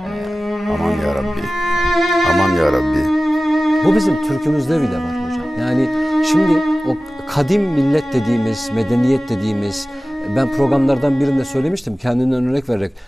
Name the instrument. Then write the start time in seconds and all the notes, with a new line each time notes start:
cello
0.05 G#3
1.40 F4
2.64 D#4
4.66 B3
5.43 D#4
7.01 C#4
10.05 D#4
10.95 C#4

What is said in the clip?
Aman ya Rabbi. Aman ya Rabbi. Bu bizim Türkümüzde bile var hocam. Yani şimdi o kadim millet dediğimiz, medeniyet dediğimiz, ben programlardan birinde söylemiştim kendimden örnek vererek.